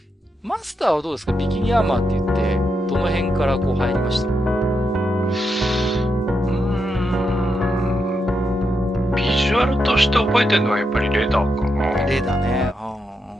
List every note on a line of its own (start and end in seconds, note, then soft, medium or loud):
1.27 1.52 F#1 loud
1.27 1.64 F#3 medium
1.27 1.64 C#4 medium
1.27 1.64 F4 medium
1.27 1.65 A#4 medium
1.62 1.85 F#1 medium
1.79 2.15 F#3 medium
1.79 2.15 C#4 medium
1.79 2.15 F4 medium
1.79 2.16 A#4 medium
1.95 2.19 F#1 medium
2.27 2.65 C#2 medium
2.27 2.77 F#3 medium
2.27 2.78 C#4 medium
2.27 2.78 F4 medium
2.27 2.78 A#4 medium
2.94 3.19 F#1 medium
2.94 3.55 F#3 medium
2.94 3.55 C#4 medium
2.94 3.56 F4 medium
2.94 3.56 A#4 medium
3.28 3.52 F#1 medium
3.62 3.85 F#1 loud
3.79 3.90 F#3 medium
3.79 3.90 C#4 medium
3.79 3.91 F4 medium
3.79 3.91 A#4 medium
3.94 4.19 B1 loud
3.94 4.31 G#3 medium
3.94 4.31 D#4 medium
3.94 4.31 F#4 medium
3.94 4.31 B4 medium
4.28 4.52 B1 medium
4.46 4.82 G#3 medium
4.46 4.82 D#4 medium
4.46 4.82 F#4 medium
4.46 4.82 B4 medium
4.61 4.85 B1 medium
4.94 5.32 F#2 medium
4.94 5.44 G#3 medium
4.94 5.44 D#4 medium
4.94 5.44 F#4 medium
4.94 5.45 B4 medium
5.61 5.85 B1 medium
5.61 6.22 G#3 medium
5.61 6.22 D#4 medium
5.61 6.22 F#4 medium
5.61 6.22 B4 medium
5.95 6.19 B1 medium
6.27 6.76 A#1 medium
6.27 6.94 F#3 medium
6.27 6.94 C#4 medium
6.27 6.95 F4 medium
6.27 6.95 A#4 loud
6.94 7.18 A#1 medium
7.12 7.49 F#3 medium
7.12 7.49 C#4 medium
7.12 7.49 F4 medium
7.12 7.49 A#4 medium
7.28 7.52 A#1 medium
7.60 7.98 A#1 medium
7.60 8.11 F#3 medium
7.60 8.11 C#4 medium
7.60 8.11 F4 medium
7.60 8.11 C#5 medium
8.27 8.52 A#1 loud
8.27 8.89 F#3 medium
8.27 8.89 C#4 medium
8.27 8.89 F4 medium
8.27 8.89 A#4 medium
8.61 8.85 A#1 medium
8.94 9.28 A#1 loud
9.12 9.23 F#3 medium
9.12 9.24 C#4 medium
9.12 9.24 F4 medium
9.12 9.24 A#4 medium
9.27 9.52 C#2 loud
9.27 9.64 G#3 medium
9.27 9.64 C#4 medium
9.27 9.64 F4 medium
9.27 9.65 B4 medium
9.61 9.85 C#2 medium
9.79 10.15 G#3 medium
9.79 10.15 C#4 medium
9.79 10.16 F4 medium
9.79 10.16 B4 medium
9.95 10.19 C#2 loud
10.27 10.65 G#2 medium
10.27 10.77 G#3 medium
10.27 10.78 C#4 medium
10.27 10.78 F4 medium
10.27 10.78 B4 medium
10.94 11.19 C#2 loud
10.94 11.55 G#3 medium
10.94 11.55 C#4 medium
10.94 11.56 F4 medium
10.94 11.56 B4 medium
11.28 11.52 C#2 loud
11.61 11.85 C#2 medium
11.79 11.90 G#3 medium
11.79 11.90 C#4 medium
11.79 11.91 F4 medium
11.79 11.91 B4 medium
11.94 12.19 F#1 loud
11.94 12.31 F#3 medium
11.94 12.31 C#4 medium
11.94 12.31 F4 medium
11.94 12.31 A#4 medium
11.94 12.25 C#5 medium
12.28 12.52 F#1 medium
12.28 12.62 F5 medium
12.46 12.72 F#3 medium
12.46 12.72 C#4 medium
12.46 12.72 F4 medium
12.46 12.72 A#4 medium
12.61 12.72 F#1 medium
12.61 12.72 D#5 medium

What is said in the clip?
マスターはどうですか？ビキニアーマーって言って、どの辺からこう入りましたか？うーん。ビジュアルとして覚えてるのはやっぱりレーダーかな。レーダーね。うん。